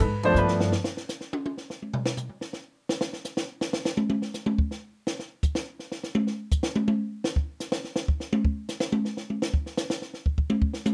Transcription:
0.00 upright bass G#2, grand piano B4, kick
0.23 grand piano F3 A3 B3 D4 C5, ride
0.34 upright bass G2, grand piano B4, hi-hat pedal, high tom
0.48 snare
0.61 snare
0.72 snare
0.84 snare
0.97 snare
1.09 snare, hi-hat pedal
1.21 snare
1.33 high tom
1.46 high tom
1.57 snare
1.70 snare
1.82 mid tom
1.94 floor tom
2.06 snare
2.17 floor tom, hi-hat pedal
2.29 floor tom
2.41 snare
2.53 snare
2.89 snare
3.01 snare
3.13 snare
3.25 snare, hi-hat pedal
3.37 snare
3.61 snare
3.73 snare
3.85 snare
3.97 mid tom
4.10 mid tom
4.22 snare
4.34 snare, hi-hat pedal
4.46 mid tom
4.58 kick
4.71 snare
5.07 snare
5.19 snare
5.43 kick, hi-hat pedal
5.55 snare
5.79 snare
5.92 snare
6.03 snare
6.15 mid tom
6.27 snare
6.51 kick, hi-hat pedal
6.63 snare
6.76 mid tom
6.88 mid tom
7.24 snare
7.36 kick
7.60 snare, hi-hat pedal
7.72 snare
7.84 snare
7.96 snare
8.08 kick
8.20 snare
8.33 mid tom
8.45 kick
8.69 snare, hi-hat pedal
8.80 snare
8.92 mid tom
9.05 snare
9.17 snare
9.30 mid tom
9.42 snare
9.54 kick
9.66 snare
9.77 snare, hi-hat pedal
9.90 snare
10.02 snare
10.14 snare
10.26 kick
10.38 kick
10.50 mid tom
10.62 kick
10.74 snare
10.86 hi-hat pedal, mid tom

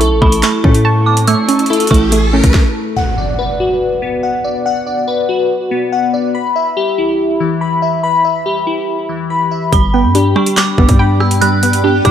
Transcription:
Already playing: synth pluck A3 C#4, synth bell A5, synth keys A5 C#6, riser
0.00 808-style bass B1, synth pluck E4, synth keys A4, closed hi-hat
0.11 808-style bass A1
0.22 808-style bass A1, synth pluck A3, synth keys E4, synth bell B5, kick
0.32 closed hi-hat
0.43 synth pluck A3, synth bell C#6, clap, closed hi-hat
0.64 808-style bass A2, synth keys A3, synth pluck C#4, kick
0.74 closed hi-hat
0.85 synth pluck A5, synth keys C#6
1.06 synth keys A5, synth bell D6
1.17 closed hi-hat
1.27 synth pluck A3, synth keys C#6, synth bell E6, closed hi-hat
1.48 synth pluck C#4, synth keys A5, closed hi-hat
1.59 closed hi-hat
1.66 synth keys A4, closed hi-hat
1.70 synth pluck E4, closed hi-hat
1.80 closed hi-hat
1.87 808-style bass A1, synth keys E4, synth bell C#6, kick, closed hi-hat
1.91 synth pluck A3, closed hi-hat
2.12 synth pluck A3, closed hi-hat
2.33 synth keys A3, synth pluck C#4
2.44 808-style bass A1, kick, closed hi-hat
2.54 kick, snare
2.96 synth keys F#5, impact
3.18 synth keys D5
3.39 synth keys B4
3.60 synth keys F#4
4.02 synth keys B3
4.23 synth keys F#5
4.44 synth keys D5
4.66 synth keys F#5
4.87 synth keys D5
5.08 synth keys B4
5.29 synth keys F#4
5.71 synth keys B3
5.92 synth keys F#5
6.13 synth keys D5
6.35 synth keys B5
6.56 synth keys E5
6.77 synth keys G4
6.98 synth keys E4
7.40 synth keys E3
7.61 synth keys B5
7.82 synth keys E5
8.03 synth keys B5
8.25 synth keys E5
8.46 synth keys G4
8.67 synth keys E4
9.09 synth keys E3
9.30 synth keys B5
9.51 synth keys E5
9.72 808-style bass G1, synth pluck G3, ambient pad B3 G4 D5 G5, synth keys B5, synth bell B5, kick, closed hi-hat
9.93 synth pluck B3, synth keys G5
10.04 808-style bass G2
10.15 synth pluck D4, synth keys G4, closed hi-hat
10.36 synth pluck G3, synth keys D4, synth bell C#6, cross-stick
10.46 closed hi-hat
10.57 synth pluck G3, synth bell D6, clap, closed hi-hat
10.78 808-style bass F#1, synth keys G3, synth pluck B3, kick
10.89 808-style bass G2, kick, closed hi-hat
10.99 synth pluck G5, synth keys B5
11.20 synth keys G5, synth bell E6, cross-stick
11.31 closed hi-hat
11.41 synth pluck G3, synth keys B5, synth bell F#6, closed hi-hat
11.63 synth pluck B3, synth keys G5, closed hi-hat
11.73 closed hi-hat
11.84 synth pluck D4, synth keys G4
12.05 808-style bass G2, synth pluck G3, synth keys D4, synth bell D6, kick, cross-stick, closed hi-hat

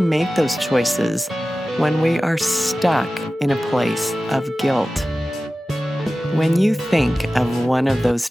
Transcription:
Already playing: overdriven electric guitar A4
0.20 overdriven electric guitar E3 A3 C#4 E4 F#5
0.57 overdriven electric guitar F#3 B3 D4 F#4 D5
1.30 overdriven electric guitar F#3 B3 D4 F#4 C#5
1.67 overdriven electric guitar F#3 B3 D4 F#4 B4
2.41 overdriven electric guitar F#3 B3 D4 F#4 A4
2.77 overdriven electric guitar E3 A3 C#4 E4
3.49 overdriven electric guitar E3 A3 C#4 E4 G#4
3.86 overdriven electric guitar E3 A3 C#4 E4 A4
4.60 overdriven electric guitar E3 A3 C#4 E4 F#5
4.96 picked electric bass D2, overdriven electric guitar D3 A3 D4 F#4 D5, kick, closed hi-hat
5.33 closed hi-hat
5.69 picked electric bass D3, overdriven electric guitar D3 A3 D4 F#4 C#5, closed hi-hat
6.00 overdriven electric guitar A4
6.05 overdriven electric guitar D3 A3 D4 F#4 B4, snare, closed hi-hat
6.24 picked electric bass D3
6.43 closed hi-hat
6.79 overdriven electric guitar D3 A3 D4 F#4 A4, closed hi-hat
6.99 picked electric bass B1
7.15 picked electric bass A1, overdriven electric guitar E3 A3 C#4 E4, kick, closed hi-hat
7.53 closed hi-hat
7.89 picked electric bass A1, overdriven electric guitar E3 A3 C#4 E4 G#4, closed hi-hat

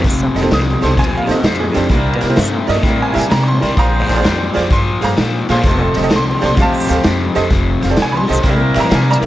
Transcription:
Already playing: honky-tonk piano F5
0.04 upright bass F1, overdriven electric guitar F2 C3, kick, snare, closed hi-hat
0.35 upright bass F1, honky-tonk piano A4 D#5, snare, closed hi-hat
0.41 honky-tonk piano D#4 G4 A4 C5
0.51 upright bass C2, overdriven electric guitar F2 D3, honky-tonk piano D#6, snare, closed hi-hat
0.81 upright bass C2, overdriven electric guitar F2 D3, honky-tonk piano D#4 G4 A4 C5 C6, snare, closed hi-hat
0.97 upright bass D2, overdriven electric guitar F2 C3, honky-tonk piano G#5, kick, snare, closed hi-hat
1.17 honky-tonk piano F5
1.26 upright bass D2, honky-tonk piano D#4 G4 A4 C5, snare, closed hi-hat
1.31 honky-tonk piano D#5
1.43 overdriven electric guitar F2 C3, upright bass F2, honky-tonk piano C5, snare, closed hi-hat
1.60 honky-tonk piano G#4
1.74 overdriven electric guitar F2 C3, upright bass F2, honky-tonk piano D4 D#4 G4 A4 C5, snare, closed hi-hat
1.89 upright bass C2, overdriven electric guitar C3 G3, horn section A#3 D4 E4 A#4, kick, snare, closed hi-hat
2.21 upright bass C2, honky-tonk piano A#4 D5, snare, closed hi-hat
2.29 honky-tonk piano E4 G4 A#4 C5
2.36 upright bass G2, overdriven electric guitar C3 A3, snare, closed hi-hat
2.67 upright bass G2, overdriven electric guitar C3 A3, honky-tonk piano E4 G4 A#4 D5 D#5, snare, closed hi-hat
2.83 upright bass A2, overdriven electric guitar C3 G3, horn section A#3 D4 E4 A#4, kick, snare, closed hi-hat
3.02 honky-tonk piano G#5
3.13 upright bass A2, honky-tonk piano E4 G4 A#4 E5, snare, closed hi-hat
3.30 overdriven electric guitar C3 G3, upright bass C3, honky-tonk piano A#5, snare, closed hi-hat
3.48 honky-tonk piano C6
3.61 upright bass C2, overdriven electric guitar C3 G3, honky-tonk piano E4 G4 A#4 D5, snare, closed hi-hat
3.77 upright bass A#1, overdriven electric guitar A#2 F3, horn section C4 D4 G#4 C5, honky-tonk piano F5 A#5, kick, snare, closed hi-hat
4.07 upright bass A#1, honky-tonk piano C5 D5, snare, closed hi-hat
4.15 honky-tonk piano F4 G#4 C5 D5
4.23 upright bass F2, overdriven electric guitar A#2 G3, snare, closed hi-hat
4.53 upright bass F2, overdriven electric guitar A#2 G3, honky-tonk piano F4 G#4 C5 D5, snare, closed hi-hat
4.70 upright bass G2, overdriven electric guitar A#2 F3, honky-tonk piano C6, kick, snare, closed hi-hat
5.01 upright bass G2, honky-tonk piano F4 G#4 C5 F5 A#5, snare, closed hi-hat
5.17 overdriven electric guitar A#2 F3, upright bass A#2, snare, closed hi-hat
5.49 overdriven electric guitar A#2 F3, upright bass A#2, honky-tonk piano F4 G#4 C5 F5 C6, snare, closed hi-hat
5.63 upright bass F1, overdriven electric guitar F2 C3, horn section A3 D#4 G4 A4, kick, snare, closed hi-hat
5.69 honky-tonk piano C6
5.95 upright bass F1, honky-tonk piano C5 D#5, snare, closed hi-hat
6.02 honky-tonk piano G4 A4 C5 D#5
6.10 upright bass C2, overdriven electric guitar F2 D3, snare, closed hi-hat
6.16 honky-tonk piano C6
6.41 upright bass C2, overdriven electric guitar F2 D3, honky-tonk piano G4 A4 C5 D5, snare, closed hi-hat
6.46 honky-tonk piano C6
6.57 upright bass D2, overdriven electric guitar F2 C3, horn section C4 D#4 G4 C5, honky-tonk piano F5, kick, snare, closed hi-hat
6.62 honky-tonk piano A5
6.88 upright bass D2, honky-tonk piano G4 A4 C5 F5, snare, closed hi-hat
7.03 overdriven electric guitar F2 C3, upright bass F2, snare, closed hi-hat
7.35 overdriven electric guitar F2 C3, upright bass F2, honky-tonk piano G4 A4 C5 D#5, snare, closed hi-hat
7.50 upright bass F1, overdriven electric guitar F2 C3, kick, snare, closed hi-hat
7.81 upright bass F1, honky-tonk piano C5 F5, snare, closed hi-hat
7.89 honky-tonk piano G4 A4 C5 D5
7.96 upright bass C2, overdriven electric guitar F2 D3, snare, closed hi-hat
8.02 honky-tonk piano G#5
8.12 honky-tonk piano B5
8.17 honky-tonk piano C6
8.27 upright bass B1, overdriven electric guitar F2 D3, honky-tonk piano G4 A4 C5 D#5, snare, closed hi-hat
8.42 upright bass C2, overdriven electric guitar C3 G3, horn section A#3 D4 E4 A#4, kick, snare, closed hi-hat
8.75 upright bass A2, honky-tonk piano G4 A#4 D5 E5, snare, closed hi-hat
8.80 honky-tonk piano A#5
8.90 overdriven electric guitar C3 G3, upright bass C3, snare, closed hi-hat
8.95 honky-tonk piano G#5
9.10 honky-tonk piano D5 A#5
9.22 overdriven electric guitar C3 G3, upright bass C3, closed hi-hat

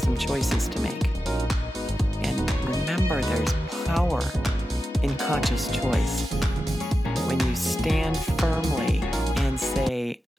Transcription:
Already playing: string section D#4 D#5, violin section A#4
0.03 analog synth bass D#1, kick, closed hi-hat
0.17 closed hi-hat
0.27 open hi-hat
0.41 analog synth bass A#1, tine electric piano F#3 C#4 D#4 F4 A#4, kick, closed hi-hat
0.52 kick, clap, closed hi-hat
0.66 closed hi-hat
0.76 analog synth bass C#2, open hi-hat
0.90 closed hi-hat
1.01 kick, closed hi-hat
1.15 analog synth bass D#1, closed hi-hat
1.25 analog synth bass A#1, tine electric piano F#3 C#4 D#4 F4 A#4, open hi-hat
1.40 closed hi-hat
1.50 kick, clap, closed hi-hat
1.74 analog synth bass G#1, tine electric piano G#3 B3 D#4 F#4 B4, open hi-hat
1.89 analog synth bass G#1, closed hi-hat
1.99 analog synth bass G#1, kick, closed hi-hat
2.13 closed hi-hat
2.24 open hi-hat
2.37 analog synth bass D#1, tine electric piano G#3 B3 D#4 F#4 B4, closed hi-hat
2.49 violin section C#5, kick, clap, closed hi-hat
2.62 closed hi-hat
2.73 analog synth bass F#1, violin section D#5, open hi-hat
2.87 closed hi-hat
2.98 analog synth bass G#1, violin section D#5, kick, closed hi-hat
3.12 analog synth bass G#1
3.22 analog synth bass D#2, tine electric piano G#3 B3 D#4 F#4 B4, violin section B4, open hi-hat
3.36 closed hi-hat
3.47 kick, clap, closed hi-hat
3.71 tine electric piano G#3 B3 C#4 F4 B4, violin section B4, open hi-hat
3.85 analog synth bass C#2, closed hi-hat
3.96 analog synth bass C#2, kick, closed hi-hat
4.10 closed hi-hat
4.21 open hi-hat
4.34 analog synth bass G#1, tine electric piano G#3 B3 C#4 F4 B4, kick, closed hi-hat
4.45 kick, clap, closed hi-hat
4.59 closed hi-hat
4.70 analog synth bass B1, open hi-hat
4.84 closed hi-hat
4.95 kick, closed hi-hat, swell
5.08 analog synth bass C#2, clap, closed hi-hat
5.19 tine electric piano G#3 B3 C#4 F4 A#4, violin section F#5, open hi-hat
5.32 analog synth bass G#1, tine electric piano G#3 B3 C#4 F4 B4, closed hi-hat
5.44 violin section F5, kick, clap, closed hi-hat
5.58 closed hi-hat
5.69 analog synth bass G#1, violin section F5, open hi-hat
5.82 analog synth bass G#1, closed hi-hat
5.93 analog synth bass A#1, clean electric guitar C#4 G#4 A#4, string section G#4 G#5, kick, closed hi-hat, crash, tambourine
6.07 closed hi-hat
6.18 open hi-hat, tambourine
6.30 analog synth bass F1, tine electric piano F3 G#3 A#3 C#4 G#4, closed hi-hat, tambourine, low conga
6.42 kick, clap, closed hi-hat, tambourine
6.56 muted clean electric guitar stroke, closed hi-hat, low conga
6.66 analog synth bass G#1, muted clean electric guitar stroke, open hi-hat, tambourine, high conga, low conga
6.80 clean electric guitar C#4 G#4 C#5, closed hi-hat, tambourine, high conga
6.91 analog synth bass A#1, kick, closed hi-hat, tambourine
7.05 analog synth bass A#1, clean electric guitar C#4 G#4 A#4, high conga
7.15 analog synth bass F2, tine electric piano F3 G#3 A#3 C#4 G#4, open hi-hat, tambourine
7.30 closed hi-hat, tambourine
7.40 muted clean electric guitar stroke, kick, clap, closed hi-hat, tambourine
7.54 muted clean electric guitar stroke
7.65 tine electric piano F3 G#3 A#3 C#4 G#4, open hi-hat, tambourine
7.79 analog synth bass A#1, muted clean electric guitar stroke, closed hi-hat, tambourine, high conga
7.90 analog synth bass D#1, clean electric guitar F4 F#4 C#5, kick, closed hi-hat, tambourine
8.03 closed hi-hat
8.14 open hi-hat, tambourine
8.27 analog synth bass A#1, tine electric piano F#3 C#4 D#4 A#4 F5, kick, closed hi-hat, tambourine, low conga
8.39 kick, clap, closed hi-hat, tambourine
8.52 muted clean electric guitar stroke, closed hi-hat
8.64 analog synth bass C#2, muted clean electric guitar stroke, open hi-hat, tambourine, high conga, low conga
8.77 clean electric guitar F4 F#4 C#5, closed hi-hat, tambourine, high conga
8.87 kick, closed hi-hat, tambourine
9.02 analog synth bass D#1, clean electric guitar F4 F#4 C#5, closed hi-hat, high conga
9.12 analog synth bass A#1, tine electric piano F#3 C#4 D#4 F4 A#4, open hi-hat, tambourine
9.26 closed hi-hat, tambourine
9.37 muted clean electric guitar stroke, kick, clap, closed hi-hat, tambourine
9.51 muted clean electric guitar stroke
9.61 analog synth bass G#1, tine electric piano G#3 B3 D#4 F#4 B4, clean electric guitar F#4 G#4 B4, open hi-hat, tambourine
9.76 analog synth bass G#1, closed hi-hat, tambourine, high conga

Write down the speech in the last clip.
some choices to make. And remember, there's power in conscious choice. When you stand firmly and say,